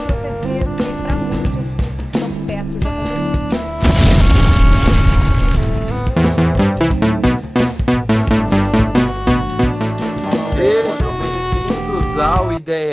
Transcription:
Already playing: D4
0.09 G1 A#3, kick, ride, maracas
0.30 high conga, maracas
0.42 D3 G3 C4 E4, ride, maracas
0.51 F4
0.61 kick, maracas
0.66 D4
0.78 snare, hi-hat pedal, ride, maracas
0.99 maracas
1.10 D3 G3 C4 D#4, kick, ride, low conga, maracas
1.19 E4
1.31 A1, snare, ride, maracas
1.45 C2, kick, ride, maracas
1.65 maracas
1.79 kick, snare, ride, maracas
1.99 ride, high conga, maracas
2.13 D3 G3 C4 D#4, snare, hi-hat pedal, ride, maracas
2.22 E4
2.34 maracas
2.48 ride, low conga, maracas
2.69 maracas
2.81 D2, kick, ride, maracas
2.85 D4
3.02 snare, high conga, maracas
3.15 D3 F#3 B3 E4, ride, maracas
3.34 kick, ride, maracas
3.49 snare, hi-hat pedal, ride, maracas
3.53 E4
3.69 maracas
3.83 kick, ride, low conga, maracas
4.03 E2, snare, ride, maracas
4.18 C#4, kick, ride, maracas
4.37 maracas
4.52 ride, maracas
4.71 high conga, maracas
4.86 snare, hi-hat pedal, ride, maracas
5.06 kick, maracas
5.21 ride, low conga, maracas
5.39 snare, ride, maracas
5.54 A1 D3 G3 A3 C4 E4, kick, ride, maracas
5.76 high conga, maracas
5.88 B3, ride, maracas
6.07 C4, kick, ride, maracas
6.22 snare, hi-hat pedal, ride, maracas
6.43 maracas
6.55 kick, ride, high conga, low conga, maracas
6.76 C2, ride, maracas
6.90 D2 F#3 A3 C4 D#4, kick, ride, maracas
7.10 maracas
7.24 kick, snare, ride, maracas
7.43 high conga, maracas
7.59 D#2, snare, hi-hat pedal, ride, high conga, maracas
7.79 kick, high conga, maracas
7.93 A1, ride, low conga, maracas
8.12 G#1, snare, ride, maracas
8.23 C#4, maracas
8.27 G1 D4, kick, ride
8.48 snare, high conga, maracas
8.61 ride, maracas
8.79 kick, ride, maracas
8.95 F#4, snare, hi-hat pedal, ride, maracas
9.15 maracas
9.28 E3 A3 D4 F#4, kick, ride, low conga, maracas
9.49 A1, ride, maracas
9.63 D4, kick, ride, maracas
9.82 maracas
9.97 snare, ride, maracas
10.16 ride, high conga, maracas
10.31 E3 A3 D4 E4, snare, hi-hat pedal, ride, maracas
10.51 kick, maracas
10.65 ride, low conga, maracas
10.85 snare, ride, maracas
10.99 E1 F#4, kick, ride, maracas
11.21 snare, high conga, maracas
11.33 ride, maracas
11.52 kick, ride, maracas
11.67 E3 A3 D4 G4 F#5, snare, hi-hat pedal, ride, maracas
11.89 maracas
12.01 kick, ride, low conga, maracas
12.22 F#1, ride, maracas
12.36 A1 E4, kick, ride, maracas

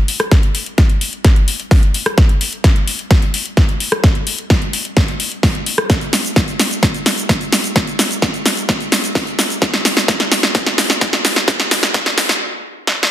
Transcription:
0.08 open hi-hat
0.20 cross-stick, closed hi-hat
0.31 kick, snare, closed hi-hat
0.43 closed hi-hat
0.55 open hi-hat
0.66 closed hi-hat
0.78 kick, snare, closed hi-hat
0.90 closed hi-hat
1.01 open hi-hat
1.13 closed hi-hat
1.25 kick, snare, closed hi-hat
1.36 closed hi-hat
1.48 open hi-hat
1.60 closed hi-hat
1.71 kick, snare, open hi-hat
1.83 closed hi-hat
1.94 open hi-hat
2.06 cross-stick, closed hi-hat
2.18 kick, snare, closed hi-hat
2.29 closed hi-hat
2.41 open hi-hat
2.53 closed hi-hat
2.64 kick, snare, closed hi-hat
2.76 closed hi-hat
2.88 open hi-hat
2.99 closed hi-hat
3.11 kick, snare, closed hi-hat
3.22 closed hi-hat
3.34 open hi-hat
3.46 closed hi-hat
3.57 kick, snare, closed hi-hat
3.69 closed hi-hat
3.80 open hi-hat
3.92 cross-stick, closed hi-hat
4.04 kick, snare, closed hi-hat
4.15 closed hi-hat
4.27 open hi-hat
4.38 closed hi-hat
4.50 kick, snare, closed hi-hat
4.62 closed hi-hat
4.73 open hi-hat
4.85 closed hi-hat
4.97 kick, snare, closed hi-hat
5.08 closed hi-hat
5.20 open hi-hat
5.32 closed hi-hat
5.43 kick, snare, open hi-hat
5.55 closed hi-hat
5.66 open hi-hat
5.78 cross-stick
5.90 kick, snare, closed hi-hat, shaker
6.01 closed hi-hat, shaker
6.13 snare, open hi-hat, shaker
6.25 closed hi-hat, shaker
6.36 kick, snare, closed hi-hat, shaker
6.48 closed hi-hat, shaker
6.59 snare, open hi-hat, shaker
6.71 closed hi-hat, shaker
6.83 kick, snare, closed hi-hat, shaker
6.94 closed hi-hat, shaker
7.06 snare, open hi-hat, shaker
7.18 closed hi-hat, shaker
7.29 kick, snare, closed hi-hat, shaker
7.41 closed hi-hat, shaker
7.52 snare, open hi-hat, shaker
7.64 closed hi-hat, shaker
7.76 kick, snare, closed hi-hat, shaker
7.87 closed hi-hat, shaker
7.99 snare, open hi-hat, shaker
8.11 closed hi-hat, shaker
8.22 kick, snare, closed hi-hat, shaker
8.34 closed hi-hat, shaker
8.46 snare, open hi-hat, shaker
8.57 closed hi-hat, shaker
8.69 kick, snare, closed hi-hat, shaker
8.80 closed hi-hat, shaker
8.92 snare, open hi-hat, shaker
9.04 closed hi-hat, shaker
9.15 kick, snare, open hi-hat, shaker
9.27 closed hi-hat, shaker
9.39 snare, open hi-hat, shaker
9.50 closed hi-hat, shaker
9.62 kick, snare, closed hi-hat, shaker
9.74 snare, closed hi-hat, shaker
9.85 snare, open hi-hat, shaker
9.97 snare, closed hi-hat, shaker
10.08 kick, snare, closed hi-hat, shaker
10.20 snare, closed hi-hat, shaker
10.32 snare, open hi-hat, shaker
10.43 snare, closed hi-hat, shaker
10.55 kick, snare, closed hi-hat, shaker
10.66 snare, closed hi-hat, shaker
10.78 snare, open hi-hat, shaker
10.90 snare, closed hi-hat, shaker
11.01 kick, snare, closed hi-hat, shaker
11.13 snare, closed hi-hat, shaker
11.25 snare, open hi-hat, shaker
11.36 snare, closed hi-hat, shaker
11.48 kick, snare, closed hi-hat, shaker
11.60 snare, closed hi-hat, shaker
11.71 snare, open hi-hat, shaker
11.83 snare, closed hi-hat, shaker
11.94 kick, snare, closed hi-hat, shaker
12.06 snare, closed hi-hat, shaker
12.18 snare, open hi-hat, shaker
12.29 snare, closed hi-hat, shaker
12.87 snare
13.03 snare

